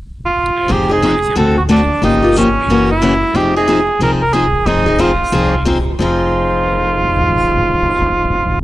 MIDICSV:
0, 0, Header, 1, 4, 480
1, 0, Start_track
1, 0, Key_signature, -4, "minor"
1, 0, Tempo, 332226
1, 994, Time_signature, 4, 2, 24, 8
1, 12421, End_track
2, 0, Start_track
2, 0, Title_t, "Cor anglais"
2, 0, Program_c, 0, 69
2, 365, Note_on_c, 0, 65, 75
2, 1041, Note_on_c, 0, 67, 75
2, 1063, Note_off_c, 0, 65, 0
2, 1311, Note_off_c, 0, 67, 0
2, 1341, Note_on_c, 0, 68, 71
2, 1935, Note_off_c, 0, 68, 0
2, 1991, Note_on_c, 0, 69, 77
2, 2246, Note_off_c, 0, 69, 0
2, 2283, Note_on_c, 0, 66, 71
2, 2358, Note_off_c, 0, 66, 0
2, 2471, Note_on_c, 0, 62, 71
2, 2898, Note_off_c, 0, 62, 0
2, 2944, Note_on_c, 0, 63, 74
2, 3373, Note_off_c, 0, 63, 0
2, 3439, Note_on_c, 0, 61, 73
2, 4132, Note_off_c, 0, 61, 0
2, 4206, Note_on_c, 0, 64, 85
2, 4854, Note_on_c, 0, 67, 87
2, 4876, Note_off_c, 0, 64, 0
2, 5130, Note_off_c, 0, 67, 0
2, 5151, Note_on_c, 0, 68, 84
2, 5751, Note_off_c, 0, 68, 0
2, 5822, Note_on_c, 0, 70, 83
2, 5944, Note_off_c, 0, 70, 0
2, 6084, Note_on_c, 0, 70, 86
2, 6260, Note_on_c, 0, 68, 90
2, 6281, Note_off_c, 0, 70, 0
2, 6738, Note_on_c, 0, 63, 83
2, 6759, Note_off_c, 0, 68, 0
2, 7233, Note_on_c, 0, 65, 73
2, 7255, Note_off_c, 0, 63, 0
2, 8185, Note_off_c, 0, 65, 0
2, 8693, Note_on_c, 0, 65, 78
2, 12421, Note_off_c, 0, 65, 0
2, 12421, End_track
3, 0, Start_track
3, 0, Title_t, "Steel-string acoustic guitar"
3, 0, Program_c, 1, 25
3, 985, Note_on_c, 1, 53, 52
3, 1000, Note_on_c, 1, 60, 57
3, 1001, Note_on_c, 1, 63, 60
3, 1010, Note_on_c, 1, 68, 60
3, 1271, Note_off_c, 1, 53, 0
3, 1276, Note_off_c, 1, 68, 0
3, 1279, Note_off_c, 1, 60, 0
3, 1279, Note_off_c, 1, 63, 0
3, 1293, Note_on_c, 1, 68, 45
3, 1316, Note_on_c, 1, 63, 42
3, 1320, Note_on_c, 1, 60, 38
3, 1469, Note_off_c, 1, 68, 0
3, 1472, Note_off_c, 1, 60, 0
3, 1477, Note_off_c, 1, 63, 0
3, 1480, Note_on_c, 1, 53, 68
3, 1489, Note_on_c, 1, 60, 65
3, 1494, Note_on_c, 1, 63, 78
3, 1495, Note_on_c, 1, 68, 71
3, 1636, Note_off_c, 1, 53, 0
3, 1641, Note_off_c, 1, 60, 0
3, 1643, Note_off_c, 1, 63, 0
3, 1643, Note_off_c, 1, 68, 0
3, 1957, Note_on_c, 1, 50, 63
3, 1966, Note_on_c, 1, 57, 55
3, 1966, Note_on_c, 1, 66, 63
3, 1972, Note_on_c, 1, 60, 63
3, 1978, Note_on_c, 1, 69, 66
3, 2253, Note_off_c, 1, 50, 0
3, 2257, Note_off_c, 1, 57, 0
3, 2257, Note_off_c, 1, 66, 0
3, 2260, Note_off_c, 1, 60, 0
3, 2263, Note_off_c, 1, 69, 0
3, 2437, Note_on_c, 1, 50, 67
3, 2445, Note_on_c, 1, 57, 81
3, 2446, Note_on_c, 1, 60, 71
3, 2459, Note_on_c, 1, 66, 75
3, 2462, Note_on_c, 1, 69, 73
3, 2593, Note_off_c, 1, 50, 0
3, 2597, Note_off_c, 1, 57, 0
3, 2598, Note_off_c, 1, 60, 0
3, 2604, Note_off_c, 1, 66, 0
3, 2606, Note_off_c, 1, 69, 0
3, 2914, Note_on_c, 1, 49, 51
3, 2927, Note_on_c, 1, 53, 50
3, 2934, Note_on_c, 1, 58, 53
3, 2935, Note_on_c, 1, 65, 58
3, 2939, Note_on_c, 1, 67, 67
3, 3193, Note_off_c, 1, 49, 0
3, 3195, Note_off_c, 1, 67, 0
3, 3199, Note_off_c, 1, 53, 0
3, 3203, Note_off_c, 1, 58, 0
3, 3203, Note_off_c, 1, 65, 0
3, 3212, Note_on_c, 1, 67, 49
3, 3232, Note_on_c, 1, 65, 47
3, 3243, Note_on_c, 1, 58, 40
3, 3385, Note_off_c, 1, 67, 0
3, 3395, Note_off_c, 1, 65, 0
3, 3401, Note_off_c, 1, 58, 0
3, 3413, Note_on_c, 1, 49, 70
3, 3415, Note_on_c, 1, 53, 73
3, 3427, Note_on_c, 1, 58, 72
3, 3430, Note_on_c, 1, 65, 77
3, 3430, Note_on_c, 1, 67, 76
3, 3559, Note_off_c, 1, 49, 0
3, 3560, Note_off_c, 1, 53, 0
3, 3566, Note_off_c, 1, 58, 0
3, 3568, Note_off_c, 1, 65, 0
3, 3568, Note_off_c, 1, 67, 0
3, 3898, Note_on_c, 1, 49, 62
3, 3905, Note_on_c, 1, 52, 64
3, 3907, Note_on_c, 1, 58, 65
3, 3915, Note_on_c, 1, 61, 66
3, 3916, Note_on_c, 1, 66, 65
3, 4179, Note_off_c, 1, 49, 0
3, 4182, Note_off_c, 1, 52, 0
3, 4184, Note_off_c, 1, 58, 0
3, 4187, Note_off_c, 1, 61, 0
3, 4188, Note_off_c, 1, 66, 0
3, 4360, Note_on_c, 1, 49, 79
3, 4368, Note_on_c, 1, 58, 73
3, 4369, Note_on_c, 1, 52, 68
3, 4382, Note_on_c, 1, 61, 78
3, 4382, Note_on_c, 1, 66, 83
3, 4510, Note_off_c, 1, 49, 0
3, 4514, Note_off_c, 1, 58, 0
3, 4515, Note_off_c, 1, 52, 0
3, 4521, Note_off_c, 1, 61, 0
3, 4522, Note_off_c, 1, 66, 0
3, 4835, Note_on_c, 1, 60, 56
3, 4836, Note_on_c, 1, 53, 56
3, 4846, Note_on_c, 1, 68, 54
3, 4848, Note_on_c, 1, 63, 64
3, 5109, Note_off_c, 1, 53, 0
3, 5109, Note_off_c, 1, 60, 0
3, 5114, Note_off_c, 1, 68, 0
3, 5115, Note_off_c, 1, 63, 0
3, 5149, Note_on_c, 1, 68, 55
3, 5156, Note_on_c, 1, 63, 48
3, 5175, Note_on_c, 1, 60, 40
3, 5298, Note_off_c, 1, 60, 0
3, 5309, Note_off_c, 1, 68, 0
3, 5311, Note_on_c, 1, 53, 71
3, 5313, Note_off_c, 1, 63, 0
3, 5315, Note_on_c, 1, 60, 69
3, 5328, Note_on_c, 1, 68, 73
3, 5329, Note_on_c, 1, 63, 73
3, 5464, Note_off_c, 1, 53, 0
3, 5466, Note_off_c, 1, 60, 0
3, 5472, Note_off_c, 1, 68, 0
3, 5473, Note_off_c, 1, 63, 0
3, 5787, Note_on_c, 1, 53, 56
3, 5793, Note_on_c, 1, 60, 61
3, 5801, Note_on_c, 1, 63, 67
3, 5811, Note_on_c, 1, 68, 65
3, 6079, Note_off_c, 1, 53, 0
3, 6083, Note_off_c, 1, 60, 0
3, 6087, Note_off_c, 1, 63, 0
3, 6092, Note_off_c, 1, 68, 0
3, 6257, Note_on_c, 1, 53, 70
3, 6263, Note_on_c, 1, 60, 72
3, 6274, Note_on_c, 1, 68, 71
3, 6276, Note_on_c, 1, 63, 71
3, 6415, Note_off_c, 1, 53, 0
3, 6419, Note_off_c, 1, 60, 0
3, 6424, Note_off_c, 1, 68, 0
3, 6425, Note_off_c, 1, 63, 0
3, 6735, Note_on_c, 1, 53, 50
3, 6740, Note_on_c, 1, 60, 53
3, 6751, Note_on_c, 1, 63, 63
3, 6752, Note_on_c, 1, 68, 58
3, 7003, Note_off_c, 1, 68, 0
3, 7016, Note_off_c, 1, 53, 0
3, 7019, Note_off_c, 1, 60, 0
3, 7021, Note_on_c, 1, 68, 48
3, 7024, Note_off_c, 1, 63, 0
3, 7045, Note_on_c, 1, 63, 44
3, 7050, Note_on_c, 1, 60, 40
3, 7195, Note_off_c, 1, 60, 0
3, 7196, Note_off_c, 1, 63, 0
3, 7198, Note_off_c, 1, 68, 0
3, 7201, Note_on_c, 1, 53, 71
3, 7212, Note_on_c, 1, 60, 75
3, 7214, Note_on_c, 1, 63, 77
3, 7216, Note_on_c, 1, 68, 75
3, 7367, Note_off_c, 1, 53, 0
3, 7373, Note_off_c, 1, 60, 0
3, 7374, Note_off_c, 1, 63, 0
3, 7375, Note_off_c, 1, 68, 0
3, 7687, Note_on_c, 1, 53, 61
3, 7693, Note_on_c, 1, 60, 59
3, 7695, Note_on_c, 1, 63, 65
3, 7708, Note_on_c, 1, 68, 68
3, 7990, Note_off_c, 1, 53, 0
3, 7993, Note_off_c, 1, 60, 0
3, 7994, Note_off_c, 1, 63, 0
3, 8000, Note_off_c, 1, 68, 0
3, 8167, Note_on_c, 1, 53, 68
3, 8178, Note_on_c, 1, 60, 68
3, 8183, Note_on_c, 1, 68, 71
3, 8186, Note_on_c, 1, 63, 76
3, 8331, Note_off_c, 1, 53, 0
3, 8336, Note_off_c, 1, 60, 0
3, 8339, Note_off_c, 1, 68, 0
3, 8340, Note_off_c, 1, 63, 0
3, 8649, Note_on_c, 1, 53, 64
3, 8673, Note_on_c, 1, 60, 71
3, 8690, Note_on_c, 1, 63, 71
3, 8699, Note_on_c, 1, 68, 74
3, 12421, Note_off_c, 1, 53, 0
3, 12421, Note_off_c, 1, 60, 0
3, 12421, Note_off_c, 1, 63, 0
3, 12421, Note_off_c, 1, 68, 0
3, 12421, End_track
4, 0, Start_track
4, 0, Title_t, "Upright bass"
4, 0, Program_c, 2, 32
4, 1004, Note_on_c, 2, 29, 71
4, 1767, Note_off_c, 2, 29, 0
4, 1962, Note_on_c, 2, 38, 68
4, 2724, Note_off_c, 2, 38, 0
4, 2912, Note_on_c, 2, 31, 70
4, 3676, Note_off_c, 2, 31, 0
4, 3876, Note_on_c, 2, 30, 75
4, 4636, Note_off_c, 2, 30, 0
4, 4824, Note_on_c, 2, 29, 73
4, 5588, Note_off_c, 2, 29, 0
4, 5770, Note_on_c, 2, 36, 69
4, 6539, Note_off_c, 2, 36, 0
4, 6724, Note_on_c, 2, 29, 71
4, 7496, Note_off_c, 2, 29, 0
4, 7687, Note_on_c, 2, 36, 66
4, 8460, Note_off_c, 2, 36, 0
4, 8656, Note_on_c, 2, 29, 76
4, 12421, Note_off_c, 2, 29, 0
4, 12421, End_track
0, 0, End_of_file